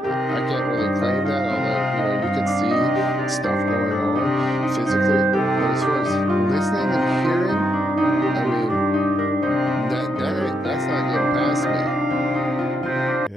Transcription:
<<
  \new Staff \with { instrumentName = "Clarinet" } { \time 11/8 \key c \dorian \tempo 4 = 124 bes'4 c''4 ees''8 f''4. ees''8 f''4 | ees''4 d''8 c''4 a'8 g'4 r8 c''4 | a'4 g'4 f'8 ees'4. f'8 ees'4 | ees'4 f'8 g'4 bes'8 c''4 r8 a'4 |
bes'4 c''4 ees''8 f''4. r8 c''4 | }
  \new Staff \with { instrumentName = "Harp" } { \time 11/8 \key c \dorian g'8 ees'8 d'8 ees'8 f'8 ees'8 c'8 ees'8 ees'8 ees'8 d'8 | ees'8 g'8 g'8 d'8 ees'8 d'8 ees'8 c'8 ees'8 ees'8 g'8 | g'8 ees'8 d'8 ees'8 f'8 ees'8 c'8 ees'8 ees'8 ees'8 d'8 | ees'8 g'8 g'8 d'8 ees'8 d'8 ees'8 c'8 ees'8 ees'8 g'8 |
f'8 ees'8 d'8 ees'8 f'8 d'8 c'8 ees'8 f'8 f'8 d'8 | }
  \new Staff \with { instrumentName = "Cello" } { \clef bass \time 11/8 \key c \dorian c4. g,4. c4. g,4 | c4. g,4. c4. g,4 | c4. g,4. c4. g,4 | c4. g,4. c4. g,4 |
c4. c4. c4. c4 | }
>>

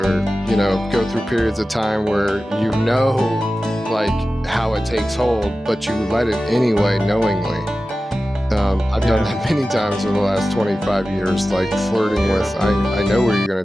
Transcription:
<<
  \new Staff \with { instrumentName = "Resonator guitar played with a steel bar" } { \time 3/4 \key g \major \tempo 4 = 134 r8 f''8 g''4 d''8 d''8~ | d''2~ d''8 r8 | b'8 g''8 a''8 b''4 a''8~ | a''4. r4. |
r2. | b'8 f''8 a''8 b''4 g''8~ | g''4. r8 \tuplet 3/2 { g''8 d''8 g''8 } | \tuplet 3/2 { d''8 g''8 d''8 } d''8 r4. |
e'2.~ | e'4 g'2 | }
  \new Staff \with { instrumentName = "Fiddle" } { \time 3/4 \key g \major r2. | r2. | r2. | r2. |
r2. | r2. | r2. | r2. |
r4. bes'8 b'8 c''8 | d''8 g'8 b'8 d''8 e''8 d''8 | }
  \new Staff \with { instrumentName = "Five-string banjo" } { \time 3/4 \key g \major g8 d'8 b8 g8 d'8 g8 | b4 g'8 g8 b8 d'8 | a4 cis'8 a8 e'8 a8 | a4 e'8 g'8 e'8 cis'8 |
d8 d'8 d'8 a8 d'8 a8 | d'8 d'8 d'8 a8 d'8 d'8 | g8 e'8 c'8 g8 e'8 g8 | g8 d'8 b8 g8 d'8 g8 |
b8 g8 g'8 b8 d'8 b8 | g8 d'8 g'8 d'8 g8 g'8 | }
  \new Staff \with { instrumentName = "Steel-string acoustic guitar" } { \time 3/4 \key g \major << { r4 <g b e'>4 <g b e'>8 <b e'>8 | r2. | r4 <e a cis' e'>8 <cis' e'>8 <e a cis' e'>4 | r4 <e a cis' e'>8 <cis' e'>8 <e a cis' e'>8 <cis' e'>8 |
r4 <d a d' fis'>8 <d' fis'>8 <d a d' fis'>8 <d' fis'>8 | r2. | r2. | r4 <d g b g'>8 <b g'>8 <d g b g'>4 |
r4 <g b e'>8 <b e'>8 <g b e'>8 <b e'>8 | r4 <g b e'>8 <b e'>8 <g b e'>4 | } \\ { g2 r4 | d4 c4 b,4 | a,2 r4 | e,2 r4 |
d2 r4 | a,4 e4 d4 | c4 b4 a,4 | g,2 r4 |
g2 r4 | d2 r4 | } >> }
  \new Staff \with { instrumentName = "Upright bass" } { \clef bass \time 3/4 \key g \major g,,2. | d,2. | a,,2. | e,,4 b,,4 cis,4 |
d,2. | a,,2. | c,2. | g,,2. |
g,,2. | d,4 c,4 b,,4 | }
>>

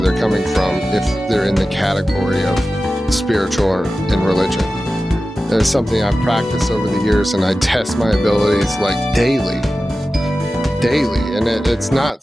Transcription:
<<
  \new Staff \with { instrumentName = "String section" } { \time 4/4 \key b \minor \tempo 4 = 119 <fis' fis''>2.~ <fis' fis''>8 r8 | <g' g''>2. r8 <a' a''>8~ | <a' a''>2. r8 <b' b''>8~ | <b' b''>2.~ <b' b''>8 r8 |
<d'' d'''>2.~ <d'' d'''>8 r8 | <b' b''>2. r8 <cis'' cis'''>8 | }
  \new Staff \with { instrumentName = "Vibraphone" } { \time 4/4 \key b \minor a'4 d''4 cis''2 | b'2.~ b'8 r8 | r1 | r1 |
b'4 fis''4 e''2 | d''2.~ d''8 r8 | }
  \new Staff \with { instrumentName = "Clean electric guitar" } { \time 4/4 \key b \minor <d' fis' a'>8 r16 <d' fis' a'>16 r16 <d' fis' a'>8 r16 <d' fis' a'>8 r16 <d' fis' b'>16 r4 | <b e' g'>8 r16 <b e' g'>16 r16 <b e' g'>8 r16 <b e' a'>8 r16 <b e' g'>16 r8 <cis' g' a'>8 | <cis' g' a'>8 r16 <cis' g' a'>16 r16 <cis' g' a'>8 r16 <cis' g' a'>8 r16 <cis' g' b'>16 r4 | <b d' a'>8 r16 <b d' a'>16 r16 <b d' a'>8 r16 <b d' b'>8 r16 <b d' a'>16 r8 <b d' a'>8 |
<d' fis' a'>8 r16 <d' fis' a'>16 r16 <d' fis' a'>8 r16 <d' fis' a'>8 r16 <d' fis' b'>16 r4 | <b e' g'>8 r16 <b e' g'>16 r16 <b e' g'>8 r16 <b e' a'>8 r16 <b e' g'>16 r8 <cis' g' a'>8 | }
  \new Staff \with { instrumentName = "Grand piano" } { \time 4/4 \key b \minor <b, fis>16 r16 <cis' d' a'>16 <d' a'>16 <b, fis>16 r16 <cis' d' a'>16 <d' a'>16 <b, fis>16 r16 <cis' d' a'>16 <d' a'>16 <d' a'>16 <b, fis>16 <d' a'>16 r16 | <g, d>16 r16 <b e' a'>16 <e' a'>16 <g, d>16 r16 <b e' a'>16 <e' a'>16 <g, d>16 r16 <b e' a'>16 <e' a'>16 r16 <b e' a'>16 r16 <a, e>16 | <a, e>16 r16 <b cis' g'>16 <cis' g'>16 <a, e>16 r16 <b cis' g'>16 <cis' g'>16 <a, e>16 r16 <b cis' g'>16 <cis' g'>16 <cis' g'>16 <a, e>16 <d' fis'>16 r16 | e16 r16 <a d' fis'>16 <d' fis'>16 e16 r16 <a d' fis'>16 <d' fis'>16 e16 r16 <a d' fis'>16 <d' fis'>16 r16 <a d' fis'>16 r16 e16 |
<b, fis>16 r16 <cis' d' a'>16 <d' a'>16 <b, fis>16 r16 <cis' d' a'>16 <d' a'>16 <b, fis>16 r16 <cis' d' a'>16 <d' a'>16 <d' a'>16 <b, fis>16 <d' a'>16 r16 | <g, d>16 r16 <b e' a'>16 <e' a'>16 <g, d>16 r16 <b e' a'>16 <e' a'>16 <g, d>16 r16 <b e' a'>16 <e' a'>16 r16 <b e' a'>16 r16 <a, e>16 | }
  \new Staff \with { instrumentName = "Slap bass" } { \clef bass \time 4/4 \key b \minor b,,8. d,16 d,8 b,,8. r16 b,,8 fis,,8 fis,,8 | g,,8. a,,16 g,,8 d,8. r16 d,8 g,16 r16 a,,16 g,,16 | a,,8. b,,16 b,,8 a,,8. r16 a,,8 fis,,8 e,,8 | e,,8. e,,16 b,,8 b,,8. r16 fis,8 e,16 r16 d,16 a,,16 |
b,,8. d,16 d,8 b,,8. r16 b,,8 fis,,8 fis,,8 | g,,8. a,,16 g,,8 d,8. r16 d,8 g,8 a,,8 | }
  \new DrumStaff \with { instrumentName = "Drums" } \drummode { \time 4/4 <hh bd>8 hho16 hh16 <hc hh bd sn>8 hho16 hh16 <hh bd>8 hho16 hh16 <hc hh bd sn>8 hho16 hh16 | <hh bd>8 hho16 hh16 <hc hh bd sn>16 sn16 hho16 hh16 <hh bd>8 hho16 hh16 <hc hh bd sn>8 hho16 hh16 | <hh bd>8 hho16 hh16 <hc hh bd sn>16 sn16 hho16 hh16 <hh bd>8 hho16 hh16 <hc hh bd sn>8 hho16 hh16 | <hh bd>8 hho16 hh16 <hc hh bd sn>8 hho16 hh16 <hh bd>8 hho16 hh16 <hc hh bd sn>8 hho16 hh16 |
<hh bd>8 hho16 hh16 <hc hh bd sn>8 hho16 hh16 <hh bd>8 hho16 hh16 <hc hh bd sn>8 hho16 hh16 | <hh bd>8 hho16 hh16 <hc hh bd sn>8 hho16 hh16 <hh bd>8 hho16 hh16 <hc hh bd sn>8 hho16 hh16 | }
>>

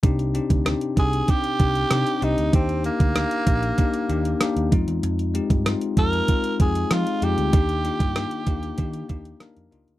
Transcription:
<<
  \new Staff \with { instrumentName = "Tenor saxophone" } { \time 4/4 \key c \minor \tempo 4 = 96 r4. aes'8 g'4. ees'8 | c'8 bes2. r8 | r4. bes'4 aes'8 f'8 g'8~ | g'2. r4 | }
  \new Staff \with { instrumentName = "Tine electric piano" } { \time 4/4 \key c \minor <c' d' ees' g'>8 <c' d' ees' g'>8 <c' d' ees' g'>8 <c' d' ees' g'>8 <c' d' ees' g'>8 <c' d' ees' g'>8 <c' d' ees' g'>8 <c' d' ees' g'>8 | <bes d' g'>8 <bes d' ees' g'>8 <bes d' ees' g'>8 <bes d' ees' g'>8 <bes d' ees' g'>8 <bes d' ees' g'>8 <bes d' ees' g'>8 <aes c' ees' f'>8~ | <aes c' ees' f'>8 <aes c' ees' g'>8 <aes c' ees' f'>8 <aes c' ees' f'>8 <aes c' ees' f'>8 <aes c' ees' aes'>8 <aes c' ees' f'>8 <aes c' ees' g'>8 | <bes d' ees' g'>8 <bes d' ees' f'>8 <bes d' ees' g'>8 <bes d' ees' g'>8 <bes d' ees' g'>8 <bes d' ees' g'>8 <bes d' ees' bes'>8 <bes d' ees' f'>8 | }
  \new Staff \with { instrumentName = "Tine electric piano" } { \clef bass \time 4/4 \key c \minor c4. r2 r8 | ees'4. r2 r8 | r1 | ees4. r2 r8 | }
  \new Staff \with { instrumentName = "Picked electric bass" } { \clef bass \time 4/4 \key c \minor c,8. d,8 r16 c,8 r8 c,8 c16 r16 c,16 d,16 | ees,8. d,8 r16 bes,,8 r8 ees,8 r16 ees,16 f,16 e,16 | f,8. g,8 r16 f,8 r8 f,8 f16 r16 f,16 d,16 | ees,8. g,8 r16 ees,8 ees8 ees,8 r16 f,16 des,16 d,16 | }
  \new DrumStaff \with { instrumentName = "Drums" } \drummode { \time 4/4 <hh bd>16 hh16 hh16 <hh bd>16 <hh ss>16 hh16 <hh bd>16 hh16 <hh bd>16 hh16 <hh bd>16 hh16 <hh ss>16 hh16 hh16 hh16 | <hh bd>16 hh16 hh16 <hh bd>16 <hh ss>16 hh16 <hh bd>16 hh16 <hh bd>16 hh16 hh16 hh16 <hh ss>16 hh16 <hh bd>16 hh16 | hh16 hh16 hh16 <hh bd>16 <hh ss>16 hh16 <hh bd>16 hh16 <hh bd>16 hh16 <hh bd>16 hh16 <hh ss>16 hh16 hh16 hh16 | <hh bd>16 hh16 hh16 <hh bd>16 <hh ss>16 hh16 <hh bd>16 hh16 <hh bd>16 hh16 <hh bd>16 hh16 <hh ss>16 hh16 hh16 hh16 | }
>>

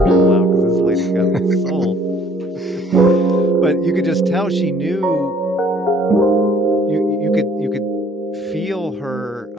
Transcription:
\new Staff \with { instrumentName = "FM electric piano" } { \time 6/8 \key aes \major \tempo 4. = 38 << { <g' ees''>16 r2 r8. | r2 <des'' bes''>8 <bes' ges''>16 <aes' f''>16~ | <aes' f''>16 r2 r8. | } \\ { <ges des' f' aes' bes'>2. | <ges des' f' aes' ces'' c''>2. | <aes ees' g' bes' c''>2. | } >> }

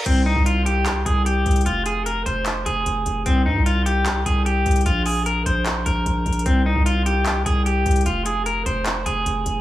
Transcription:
<<
  \new Staff \with { instrumentName = "Clean electric guitar" } { \time 4/4 \key c \minor \tempo 4 = 150 c'8 ees'8 f'8 g'4 aes'8 g'4 | f'8 aes'8 bes'8 c''4 aes'4. | c'8 ees'8 f'8 g'4 aes'8 g'4 | f'8 aes'8 bes'8 c''4 bes'4. |
c'8 ees'8 f'8 g'4 aes'8 g'4 | f'8 aes'8 bes'8 c''4 aes'4. | }
  \new Staff \with { instrumentName = "808-style bass" } { \clef bass \time 4/4 \key c \minor c,8. c,4.~ c,16 c,4 c,8 | f,,4. f,,4 f,,8 f,,8 f,,8 | c,8 g,16 c,4.~ c,16 c,4 c,8 | bes,,4. bes,,4 bes,,8 bes,,8 bes,,8 |
c,8. c,4.~ c,16 c,4 c,8 | f,,4. f,,4 f,,8 f,,8 f,,8 | }
  \new DrumStaff \with { instrumentName = "Drums" } \drummode { \time 4/4 <cymc hh>4 hh8 hh8 <hc hh>8 hh8 hh8 hh32 hh32 hh32 hh32 | hh8 hh8 hh8 hh8 <hc hh>8 hh8 hh8 hh8 | hh4 hh8 hh8 <hc hh>8 hh8 hh8 hh32 hh32 hh32 hh32 | hh8 hho8 hh8 hh8 <hc hh>8 hh8 \tuplet 3/2 { hh16 r16 r16 hh16 hh16 hh16 } |
hh4 hh8 hh8 <hc hh>8 hh8 hh8 hh32 hh32 hh32 hh32 | hh8 hh8 hh8 hh8 <hc hh>8 hh8 hh8 hh8 | }
>>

